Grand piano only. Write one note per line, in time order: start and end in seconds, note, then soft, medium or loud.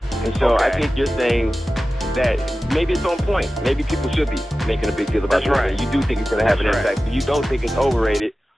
0.11 0.33 E4 medium
0.11 0.33 F4 medium
0.11 0.33 A4 medium
0.11 0.33 C5 medium
0.11 0.33 G5 loud
0.49 0.60 E4 medium
0.49 0.60 F4 medium
0.49 0.60 A4 medium
0.49 0.60 C5 medium
0.49 0.60 E5 loud
0.82 1.03 E4 medium
0.82 1.03 F4 medium
0.82 1.03 A4 medium
0.82 1.03 C5 medium
0.82 1.03 E5 medium
1.06 1.21 E4 medium
1.06 1.21 F4 medium
1.06 1.21 A4 medium
1.06 1.21 C5 medium
1.06 1.21 E5 loud
1.30 1.51 E4 medium
1.30 1.51 G4 medium
1.30 1.51 A#4 medium
1.30 1.51 C5 medium
1.30 1.51 E5 loud
1.67 1.78 E4 medium
1.67 1.78 G4 medium
1.67 1.78 A#4 medium
1.67 1.78 C5 medium
1.67 1.78 E5 loud
2.00 2.22 E4 medium
2.00 2.22 G4 medium
2.00 2.22 A#4 medium
2.00 2.22 C5 medium
2.00 2.22 A5 loud
2.38 2.49 E4 medium
2.38 2.49 G4 medium
2.38 2.49 A#4 medium
2.38 2.49 C5 medium
2.38 2.49 E5 loud
2.72 2.92 G4 medium
2.72 2.92 A#4 medium
2.72 2.92 C5 medium
2.95 3.10 F4 medium
2.95 3.10 A4 medium
2.95 3.10 C5 medium
2.95 3.10 D5 medium
2.95 3.10 F5 loud
3.19 3.40 F4 medium
3.19 3.40 A4 medium
3.19 3.40 C5 medium
3.19 3.40 D5 medium
3.19 3.40 F5 loud
3.56 3.67 F4 medium
3.56 3.67 A4 medium
3.56 3.67 C5 medium
3.56 3.67 D5 medium
3.56 3.67 F5 loud
3.90 4.11 F4 medium
3.90 4.11 A4 medium
3.90 4.11 C5 medium
3.90 4.11 D5 medium
3.90 4.11 A5 medium
4.27 4.38 F4 medium
4.27 4.38 A4 medium
4.27 4.38 C5 medium
4.27 4.38 D5 medium
4.27 4.38 F5 loud
4.60 4.81 F4 medium
4.60 4.81 A4 medium
4.60 4.81 C5 medium
4.60 4.81 D5 medium
4.60 4.81 F5 medium
4.84 4.99 F4 medium
4.84 4.99 A4 medium
4.84 4.99 C5 medium
4.84 4.99 D5 medium
4.84 4.99 F5 loud
5.08 5.29 F4 medium
5.08 5.29 G4 medium
5.08 5.29 A#4 medium
5.08 5.29 D5 medium
5.08 5.29 F5 loud
5.45 5.56 F4 medium
5.45 5.56 G4 medium
5.45 5.56 A#4 medium
5.45 5.56 D5 medium
5.45 5.56 F5 medium
5.79 6.00 F4 medium
5.79 6.00 G4 medium
5.79 6.00 A#4 medium
5.79 6.00 D5 medium
5.79 6.00 A5 loud
6.16 6.24 F4 medium
6.16 6.24 G4 medium
6.16 6.24 A#4 medium
6.16 6.24 D5 medium
6.16 6.24 F5 loud
6.26 6.47 F4 medium
6.26 6.47 G4 medium
6.26 6.47 A#4 medium
6.26 6.47 D5 medium
6.26 6.47 F5 loud
6.63 6.71 F4 medium
6.63 6.71 G4 medium
6.63 6.71 A#4 medium
6.63 6.71 D5 medium
6.63 6.72 E5 medium
6.73 6.94 F4 loud
6.73 6.94 G4 medium
6.73 6.94 A#4 medium
6.73 6.94 D5 medium
6.73 6.94 F5 loud
6.97 7.18 E4 medium
6.97 7.18 F4 medium
6.97 7.18 A4 medium
6.97 7.18 C5 medium
6.97 7.18 E5 loud
7.34 7.45 E4 medium
7.34 7.45 F4 medium
7.34 7.45 A4 medium
7.34 7.45 C5 medium
7.34 7.45 E5 medium
7.67 7.89 E4 medium
7.67 7.89 F4 medium
7.67 7.89 A4 medium
7.67 7.89 C5 medium
7.67 7.89 G5 loud
8.05 8.16 E4 medium
8.05 8.16 F4 medium
8.05 8.16 A4 medium
8.05 8.16 C5 medium
8.05 8.16 E5 loud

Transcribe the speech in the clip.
And so okay. I think you're saying that maybe it's on point. Maybe people should be making a big deal about That's it. Right. You do think it's going to have That's an right. impact, you don't think it's overrated.